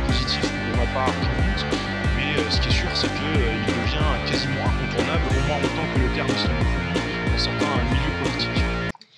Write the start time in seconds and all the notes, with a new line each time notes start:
0.09 G1 D4 G4, kick, open hi-hat, crash
0.19 D4 G4
0.25 D2 D4 G4
0.32 D4 G4
0.40 G1 D4 G4, snare, open hi-hat
0.47 D4 G4
0.55 G1 D4 G4
0.63 D4 G4
0.70 D4 G4
0.74 G1, kick, open hi-hat
0.78 D4 G4
0.86 D4 G4
0.92 D4 G4
1.01 D4 G4
1.06 F2 D4 G4, snare, open hi-hat
1.16 D4 G4
1.22 C2 D4 G4, kick
1.31 D4 G4, snare
1.38 G1 D4 G4, kick, open hi-hat
1.46 D4 G4
1.55 D2 D4 G4
1.63 D4 G4
1.70 G1 D4 G4, snare, open hi-hat
1.78 D4 G4
1.86 G1 D4 G4
1.93 D4 G4
2.00 G1 D4 G4, kick, open hi-hat
2.07 D4 G4
2.16 D4 G4
2.24 D4 G4
2.31 D4 G4
2.37 F2 D4 G4, snare, open hi-hat
2.46 D4 G4
2.54 C2 D4 G4, kick
2.61 D4 G4
2.70 G1 D4 G4, kick, open hi-hat
2.78 D4 G4
2.85 D2 D4 G4
2.93 D4 G4
3.01 G1 D4 G4, snare, open hi-hat
3.09 D4 G4
3.16 G1 D4 G4
3.23 D4 G4
3.31 G1 D4 G4, kick, open hi-hat
3.39 D4 G4
3.46 D4 G4
3.54 D4 G4
3.62 D4 G4
3.67 F2 D4 G4, snare, open hi-hat
3.77 D4 G4
3.83 C2 D4 G4, kick
3.91 D4 G4
4.00 G1 D4 G4, kick, open hi-hat
4.09 D4 G4
4.15 D2 D4 G4
4.24 D4 G4
4.31 G1 D4 G4, snare, open hi-hat
4.39 D4 G4
4.46 G1 D4 G4
4.54 D4 G4
4.62 G1 D4 G4, kick
4.66 D4 G4, open hi-hat
4.76 D4 G4
4.85 D4 G4
4.93 D4 G4
4.98 F2 D4 G4, snare, open hi-hat
5.08 D4 G4
5.14 C2 D4 G4, kick
5.23 D4 G4, snare
5.30 A#1 F4 A#4, kick, crash
5.39 F4 A#4
5.47 F2 F4 A#4
5.53 F4 A#4
5.61 A#1 F4 A#4, snare, open hi-hat
5.69 F4 A#4
5.77 F4 A#4
5.81 A#1 F4 A#4
5.92 A#1 F4 A#4, kick, open hi-hat
5.99 F4 A#4
6.06 F4 A#4
6.14 F4 A#4
6.22 F4 A#4
6.28 G#2 F4 A#4, snare, open hi-hat
6.37 F4 A#4
6.44 D#2 F4 A#4, kick
6.52 F4 A#4
6.61 A#1 F4 A#4, kick, open hi-hat
6.68 F4 A#4
6.76 F2 F4 A#4
6.82 F4 A#4
6.90 A#1 F4 A#4
6.95 F4, snare, open hi-hat
6.99 A#4
7.06 A#1 F4 A#4
7.14 F4 A#4
7.22 F4 A#4
7.27 A#1 F4 A#4, kick, open hi-hat
7.37 F4 A#4
7.45 F4 A#4
7.52 F4 A#4
7.59 G#2 F4 A#4, snare, open hi-hat
7.67 F4 A#4
7.75 D#2 F4 A#4, kick
7.82 F4 A#4
7.86 snare
7.91 A#1 F4 A#4, kick, open hi-hat
7.99 F4 A#4
8.07 F2 F4 A#4
8.14 F4 A#4
8.22 A#1 F4 A#4, snare, open hi-hat
8.29 F4 A#4
8.37 A#1 F4 A#4
8.44 F4 A#4
8.51 F4 A#4
8.56 A#1 F4 A#4, kick, open hi-hat
8.67 F4 A#4
8.74 F4 A#4
8.81 F4 A#4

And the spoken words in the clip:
positif, pour ma part, j'en doute. Mais euh, ce qui est sûr, c'est qu'il euh, devient quasiment incontournable, au moins autant que le terme islamophobie dans certains milieux politiques.